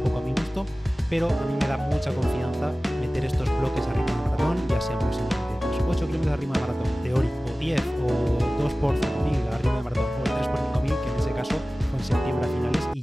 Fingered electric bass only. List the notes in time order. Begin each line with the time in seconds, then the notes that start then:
Already playing: B1
0.36 G#1
0.98 A1
1.48 muted fingered electric bass stroke
1.60 C#2
1.91 F2
2.23 E2
2.85 D2
3.47 B1
4.07 A#1
4.38 A#1
4.69 A1
5.32 B1
5.93 C#2
6.42 muted fingered electric bass stroke
6.55 E2
7.16 B1
7.79 C#2
8.40 A1
9.03 E2
9.32 C2
9.64 B1
10.27 C#2
10.88 A1
11.38 muted fingered electric bass stroke
11.50 F#1
12.12 E2
12.73 C#2